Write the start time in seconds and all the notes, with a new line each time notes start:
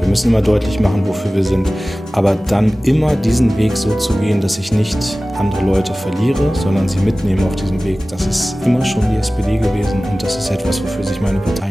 Already playing: A3 D#4 D#5
0.02 B1 B2, kick, snare
0.22 B1, snare
0.42 A3 C4 D#4, cross-stick, snare
0.63 A3 C4 D#4, kick, snare
0.83 F#2 F#3 A3 C4 D#4, kick, cross-stick, snare
1.04 D#5, snare
1.24 snare
1.45 B1 B4, kick, snare
1.64 E2 E3 G3 D4 F#4, kick, cross-stick, snare, shaker
1.86 E2, snare, shaker
2.06 snare, shaker
2.26 G3 D4 F#4, kick, cross-stick, snare, shaker
2.46 B1 B2, kick, snare, shaker
2.67 snare, shaker
2.87 snare
3.07 E2 G3 B3 E4, kick, cross-stick, snare, shaker
3.27 C#2 C#3 G3 B3 E4, kick, snare, shaker
3.48 C#2 E4, snare, shaker
3.69 G3 B3 E4 G4, cross-stick, snare, shaker
3.89 B4, kick, snare, shaker
4.09 F#2 E3 G#3 A#3 C#4 E4 A#4, kick, cross-stick, snare, shaker
4.31 snare, shaker
4.51 snare, shaker
4.70 F#2 F#3 A3 D4, kick, snare, shaker
4.91 B1 B2 F#3 A3 D4 A4, kick, cross-stick, snare, shaker
5.09 B1 D5, snare
5.13 shaker
5.22 F#5
5.33 A5, snare
5.53 F#3 A3 D4 G5, kick, cross-stick, snare, shaker
5.73 F#2 F#5, kick, snare, shaker
5.89 D5
5.94 snare, shaker
6.03 B4
6.15 F#4, snare
6.34 B1 E3 A3 C4 G4, kick, cross-stick, snare, shaker
6.54 F#1 F#2 E3 A3 C4 A4, kick, snare, shaker
6.75 F#1 E3 A3 C4, snare, shaker
6.96 E3 A3 C4, cross-stick, snare, shaker
7.17 kick, snare, shaker
7.36 F1 F2 D#3 G3 A3 D4, kick, cross-stick, snare, shaker
7.58 snare, shaker
7.79 snare, shaker
7.99 D#2, kick, snare, shaker
8.19 E1 E3 G3 D4 F#4, kick, cross-stick, snare, shaker
8.40 E1 G3 D4 F#5, snare, shaker
8.60 G3 D4 F#4 E5, snare
8.81 G3 D4 F#4 G5, kick, cross-stick, snare, shaker
9.01 B1 B2 F#5, kick, snare, shaker
9.21 B4, snare, shaker
9.41 D5, snare, shaker
9.62 E1 C4 G4 B4 F#5, kick, cross-stick, snare, shaker
9.82 A1 G3 A3 C4 G5, kick, snare, shaker
10.03 A1 F#5, snare, shaker
10.24 C4 G4 B4 E5, cross-stick, snare, shaker
10.44 D5, kick, snare, shaker
10.64 G#1 F#3 G#3 A#3 C4 F#4 A#4 C5, kick, cross-stick, snare, shaker
10.85 D5, snare, shaker
11.05 C5, snare, shaker
11.22 A#4
11.26 G#1, kick, snare, shaker
11.34 G#4
11.45 G1 E3 G3 A3 B3 E4 F#4 A4, kick, cross-stick, snare, shaker